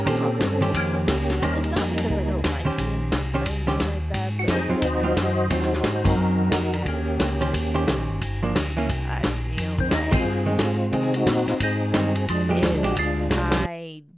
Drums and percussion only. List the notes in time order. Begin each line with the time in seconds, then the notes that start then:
0.06 kick, ride
0.40 kick, snare, hi-hat pedal, ride
0.62 ride
0.74 kick, ride
1.08 kick, snare, hi-hat pedal, ride
1.30 snare, ride
1.42 kick, ride
1.64 ride
1.76 kick, snare, hi-hat pedal, ride
1.98 ride
2.10 kick
2.44 kick, snare, hi-hat pedal, ride
2.78 kick, ride
3.12 kick, snare, hi-hat pedal, ride
3.46 kick, ride
3.67 snare
3.80 kick, snare, hi-hat pedal, ride
4.14 kick, ride
4.48 kick, snare, hi-hat pedal, ride
4.82 kick, ride
5.16 kick, snare, hi-hat pedal, ride
5.50 kick, ride
5.61 snare
5.73 snare
5.84 kick, snare, hi-hat pedal, ride
6.05 kick, ride
6.52 kick, snare, hi-hat pedal, ride
6.74 ride
6.86 kick, ride
7.20 kick, snare, hi-hat pedal, ride
7.42 ride
7.54 kick, ride
7.87 kick, snare, hi-hat pedal, ride
8.21 kick, ride
8.55 kick, snare, hi-hat pedal, ride
8.89 kick, ride
9.23 kick, snare, hi-hat pedal, ride
9.57 kick, ride
9.78 kick
9.91 kick, snare, hi-hat pedal, ride
10.12 kick, ride
10.59 kick, snare, hi-hat pedal, ride
10.93 kick, ride
11.14 ride
11.27 kick, snare, hi-hat pedal, ride
11.48 snare, ride
11.60 kick, ride
11.94 kick, snare, hi-hat pedal, ride
12.15 ride
12.28 kick, ride
12.62 kick, snare, hi-hat pedal, ride
12.84 ride
12.96 kick, ride
13.30 kick, snare, hi-hat pedal, ride
13.51 snare, ride